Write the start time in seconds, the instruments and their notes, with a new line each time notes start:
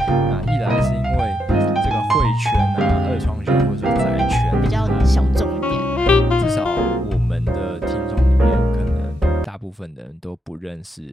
0.00 grand piano G5
0.07 upright bass G1, grand piano C#3 G3 A#3 F4
0.43 upright bass A#1
0.48 grand piano F5
0.66 grand piano C3 G3 A#3 E4
0.70 grand piano D#5
0.78 upright bass C2
0.84 grand piano E5
1.04 grand piano F5
1.13 upright bass F2
1.19 grand piano G5
1.40 grand piano C5
1.49 upright bass G2, grand piano D#3 G#3 C4 F4
1.54 grand piano D#5
1.76 grand piano G5
1.84 upright bass G#2
1.91 grand piano G#5
2.10 grand piano C6
2.20 upright bass A#2
2.25 grand piano A#5
2.46 grand piano G#5
2.54 upright bass G2
2.59 grand piano G5
2.77 grand piano D3 G#3 C4 G4
2.81 grand piano F5
2.89 upright bass F2
3.24 upright bass D#2
3.47 grand piano C#3 G3 C4 F4
3.60 upright bass C#2
3.82 grand piano E3 A#3 C4 G4 F5
3.95 upright bass C2, grand piano E5
4.19 grand piano G5
4.31 upright bass A#1, grand piano G#5
4.52 grand piano D3 G#3 C4 G4
4.65 upright bass G#1
4.87 grand piano D3 G#3 C4 G4
5.00 upright bass C2
5.35 upright bass D#2, grand piano F3 C#4 D#4 G4 C5
5.62 alto saxophone C#4
5.70 upright bass C2
5.96 alto saxophone F4
6.06 upright bass A#1, grand piano F3 C4 C#4 D#4 G4, alto saxophone G4
6.30 alto saxophone F4
6.42 upright bass G#1, alto saxophone D#4
6.64 alto saxophone F4, muted upright bass stroke
6.76 upright bass C2, grand piano F#3 A#3 C4 F4 G#4
7.11 upright bass A#1
7.46 upright bass D#2, grand piano G3 C#4 D#4 F4 C5
7.82 upright bass C#2, grand piano G3 C#4 D#4 F4 C5
8.17 upright bass C2
8.40 grand piano G#3 A#3 C#4 F4 A#4
8.52 upright bass A#1, grand piano G#3 A#3 C#4 F4 A#4
8.87 upright bass D2
9.22 upright bass D#2, grand piano G3 C#4 D#4 F4 C5